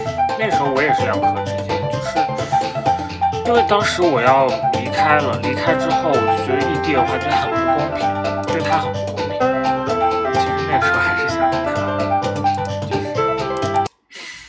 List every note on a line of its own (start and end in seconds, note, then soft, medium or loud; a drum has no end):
0.05 0.25 E2 loud
0.05 0.16 E5 medium
0.05 shekere medium
0.18 0.27 G5 medium
0.29 0.48 C4 medium
0.29 0.39 C5 medium
0.29 low agogo medium
0.29 shekere medium
0.41 0.50 E5 medium
0.41 high conga medium
0.52 0.71 B3 medium
0.52 0.62 G5 medium
0.52 low conga medium
0.52 shekere medium
0.64 0.73 C5 medium
0.64 high conga medium
0.64 low agogo medium
0.75 0.95 C4 medium
0.75 0.86 E5 medium
0.75 low conga medium
0.75 shekere medium
0.89 0.97 G5 medium
0.89 high conga medium
0.98 1.19 G2 medium
0.98 1.10 C4 medium
0.98 1.09 B4 medium
0.98 low agogo medium
0.98 shekere medium
1.12 1.31 D4 medium
1.12 1.20 D5 medium
1.22 1.83 G2 medium
1.22 1.33 G5 medium
1.22 low conga medium
1.36 1.44 B4 medium
1.36 low agogo medium
1.46 1.56 D5 medium
1.46 shekere medium
1.58 1.67 B3 medium
1.69 1.88 D4 medium
1.69 1.80 B4 medium
1.69 low conga medium
1.69 low agogo medium
1.69 shekere medium
1.82 1.91 D5 medium
1.82 high conga medium
1.92 2.12 C2 medium
1.92 2.03 C5 medium
1.92 shekere medium
2.06 2.14 E5 medium
2.16 2.35 C4 medium
2.16 2.26 G5 medium
2.16 low agogo medium
2.16 shekere medium
2.28 2.37 C5 medium
2.28 high conga medium
2.38 2.57 B3 medium
2.38 2.49 E5 medium
2.38 low conga medium
2.38 shekere medium
2.51 2.61 G5 medium
2.51 high conga medium
2.51 low agogo medium
2.61 2.80 C4 medium
2.61 low conga medium
2.61 shekere medium
2.75 2.84 E5 medium
2.75 high conga medium
2.86 3.06 F2 medium
2.86 2.96 C4 medium
2.86 2.96 G5 medium
2.86 low agogo medium
2.86 shekere medium
2.99 3.18 D4 medium
3.09 3.70 F2 medium
3.09 low conga medium
3.09 shekere medium
3.21 3.30 G5 medium
3.21 low agogo medium
3.33 3.43 A4 medium
3.33 shekere medium
3.45 3.54 C4 medium
3.45 3.54 F5 medium
3.55 3.74 E4 medium
3.55 3.67 G5 medium
3.55 low conga medium
3.55 low agogo medium
3.55 shekere medium
3.69 3.78 A4 medium
3.69 high conga medium
3.79 4.00 E2 medium
3.79 3.90 E5 medium
3.79 shekere medium
3.93 4.01 E5 medium
4.02 4.21 C4 medium
4.02 4.13 C5 medium
4.02 low agogo medium
4.02 shekere medium
4.15 4.24 E5 medium
4.15 high conga medium
4.26 4.46 B3 medium
4.26 4.36 G5 medium
4.26 shekere medium
4.38 4.48 C5 medium
4.38 high conga medium
4.38 low agogo medium
4.48 4.68 C4 medium
4.48 4.61 E5 medium
4.48 low conga medium
4.48 shekere medium
4.62 4.72 G5 medium
4.62 high conga medium
4.73 4.93 G2 medium
4.73 4.84 C4 medium
4.73 muted clean electric guitar stroke medium
4.73 low agogo medium
4.73 shekere medium
4.86 5.05 D4 medium
4.86 4.95 D5 medium
4.96 5.57 G2 medium
4.96 5.08 G5 medium
4.96 low conga medium
4.96 shekere medium
5.09 5.18 B4 medium
5.09 high conga medium
5.09 low agogo medium
5.19 5.31 D5 medium
5.19 high conga medium
5.19 shekere medium
5.32 5.41 B3 medium
5.32 high conga medium
5.43 5.62 D4 medium
5.43 5.54 B4 medium
5.43 low conga medium
5.43 low agogo medium
5.43 shekere medium
5.56 5.65 D5 medium
5.56 low conga medium
5.66 6.07 C2 loud
5.66 6.12 G3 medium
5.66 6.11 C4 medium
5.66 5.78 C5 medium
5.66 shekere medium
5.81 5.89 E5 medium
5.89 6.09 C4 medium
5.89 6.01 G5 medium
5.89 high conga medium
5.89 low agogo medium
5.89 shekere medium
6.03 6.12 C5 medium
6.13 6.54 G2 medium
6.13 6.33 B3 medium
6.13 6.48 E4 medium
6.13 6.47 A4 medium
6.13 6.24 E5 medium
6.13 shekere medium
6.27 6.36 G5 medium
6.27 low agogo medium
6.37 6.56 C4 medium
6.37 low conga medium
6.37 shekere medium
6.47 6.93 C4 medium
6.47 6.92 G4 medium
6.47 6.59 E5 medium
6.60 7.41 F2 medium
6.60 6.71 C4 medium
6.60 muted clean electric guitar stroke medium
6.60 low agogo medium
6.60 shekere medium
6.74 6.93 D4 medium
6.74 high conga medium
6.83 low conga medium
6.83 shekere medium
6.94 7.06 C4 medium
6.94 7.06 E4 medium
6.94 7.06 G5 medium
6.94 low agogo medium
6.98 high conga medium
7.05 7.52 C4 medium
7.05 7.51 F4 medium
7.05 7.18 A4 medium
7.05 shekere medium
7.21 7.29 C4 medium
7.21 7.29 F5 medium
7.31 7.49 E4 medium
7.31 7.42 G5 medium
7.31 low conga medium
7.31 low agogo medium
7.31 shekere medium
7.45 7.53 A4 medium
7.51 7.95 E2 medium
7.51 7.90 C4 medium
7.51 7.90 E4 medium
7.51 shekere medium
7.55 7.65 E5 medium
7.68 7.76 G5 medium
7.78 7.89 C5 medium
7.78 high conga medium
7.78 low agogo medium
7.78 shekere medium
7.89 8.83 G3 medium
7.89 8.83 D4 medium
7.89 8.00 E5 medium
8.00 8.41 G2 medium
8.00 8.19 B3 medium
8.00 8.12 G5 medium
8.00 shekere medium
8.15 low agogo medium
8.24 8.43 C4 medium
8.24 8.34 E5 medium
8.24 low conga medium
8.24 shekere medium
8.38 muted clean electric guitar stroke medium
8.47 9.29 G2 medium
8.47 8.58 C4 medium
8.47 8.58 B4 medium
8.47 low agogo medium
8.47 shekere medium
8.60 8.79 D4 medium
8.60 8.69 D5 medium
8.60 high conga medium
8.70 8.81 G5 medium
8.70 low conga medium
8.70 shekere medium
8.83 8.92 B4 medium
8.83 high conga medium
8.83 low agogo medium
8.94 9.05 D5 medium
8.94 shekere medium
9.07 9.16 B3 medium
9.17 9.37 D4 medium
9.17 9.28 B4 medium
9.17 low conga medium
9.17 low agogo medium
9.17 shekere medium
9.30 9.39 D5 medium
9.40 9.81 C2 medium
9.40 9.91 G3 medium
9.40 9.90 C4 medium
9.40 9.51 C5 medium
9.40 shekere medium
9.54 9.62 E5 medium
9.64 9.84 C4 medium
9.64 9.75 G5 medium
9.64 high conga medium
9.64 low agogo medium
9.64 shekere medium
9.77 9.86 C5 medium
9.87 10.28 E2 medium
9.87 10.08 B3 medium
9.87 10.27 E4 medium
9.87 10.26 A4 loud
9.87 9.98 E5 medium
9.87 shekere medium
10.01 10.10 G5 medium
10.01 low agogo medium
10.10 10.30 C4 medium
10.10 low conga medium
10.10 shekere medium
10.25 10.72 C4 medium
10.25 10.71 G4 loud
10.25 10.33 E5 medium
10.33 11.15 F2 loud
10.33 10.45 C4 medium
10.33 10.46 G5 medium
10.33 low agogo medium
10.33 shekere medium
10.46 10.66 D4 medium
10.46 high conga medium
10.58 low conga medium
10.58 shekere medium
10.71 10.81 C4 medium
10.71 10.81 E4 medium
10.71 10.80 G5 medium
10.71 high conga medium
10.71 low agogo medium
10.81 11.30 C4 medium
10.81 11.32 F4 medium
10.81 10.92 A4 medium
10.81 shekere medium
10.94 11.03 C4 medium
10.94 11.03 F5 medium
11.04 11.23 E4 medium
11.04 low conga medium
11.04 low agogo medium
11.19 11.27 A4 medium
11.28 11.69 E2 medium
11.28 11.65 C4 medium
11.28 11.65 E4 loud
11.28 11.39 E5 medium
11.28 shekere medium
11.42 11.50 G5 medium
11.52 11.71 C4 medium
11.52 11.62 C5 medium
11.52 high conga medium
11.52 low agogo medium
11.52 shekere medium
11.64 12.54 G3 medium
11.64 12.55 D4 medium
11.64 11.73 E5 medium
11.75 12.15 G2 medium
11.75 11.94 B3 medium
11.75 11.85 E5 medium
11.75 shekere medium
11.88 11.96 C5 medium
11.88 low agogo medium
11.98 12.18 C4 medium
11.98 12.09 E5 medium
11.98 low conga medium
11.98 shekere medium
12.11 12.20 G5 medium
12.22 13.02 G2 loud
12.22 12.33 C4 medium
12.22 12.32 B4 medium
12.22 low agogo medium
12.22 shekere medium
12.35 12.54 D4 medium
12.35 high conga medium
12.44 12.55 G5 medium
12.44 shekere medium
12.57 12.66 B4 medium
12.57 high conga medium
12.57 low agogo medium
12.67 12.78 D5 medium
12.67 shekere medium
12.82 12.90 B3 medium
12.82 high conga medium
12.91 13.12 D4 medium
12.91 13.02 G4 medium
12.91 high conga medium
12.91 low conga medium
12.91 low agogo medium
12.91 shekere medium
13.05 13.13 D5 medium
13.15 13.55 C2 medium
13.15 13.42 E4 medium
13.15 13.43 A4 medium
13.15 13.26 C5 medium
13.15 shekere medium
13.28 13.37 E5 medium
13.38 13.58 C4 medium
13.38 13.87 G4 medium
13.38 high conga medium
13.38 low agogo medium
13.38 shekere medium
13.42 13.87 E4 medium
13.50 13.59 C5 medium
13.61 13.87 G2 medium
13.61 13.81 B3 medium
13.61 13.73 E5 medium
13.61 shekere medium
13.74 13.84 G5 medium
13.74 low agogo medium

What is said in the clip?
那时候我也是两可之间，就是因为当时我要离开了，离开之后我就觉得异地的话对他很不公平，对他很不公平，嗯，其实那时候还是想着他的。就是，